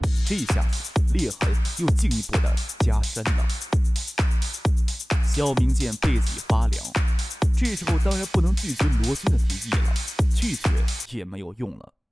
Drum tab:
CC |x---------------|----------------|----------------|----------------|
RD |----------------|----------------|----------------|----------------|
HH |--o---o---o---o-|--o---o---o---o-|--o---o---o---o-|--o---o---o---o-|
SH |xx-xxx-xxx-xxx-x|xx-xxx-xxx-xxx-x|xx-xxx-xxx-xxx-x|xx-xxx-xxx-xxx-x|
CP |----x-------x---|----x-------x---|----x-------x---|----x-------x---|
BD |o---o---o---o---|o---o---o---o---|o---o---o---o---|o---o---o---o---|

CC |----------------|----------------|
RD |--x---x---x---x-|--x---x---x---x-|
HH |--o---o---o---o-|--o---o---o---o-|
SH |xx-xxx-xxx-xxx-x|xx-xxx-xxx-xxx-x|
CP |----x-------x---|----x-------x---|
BD |o---o---o---o---|o---o---o---o---|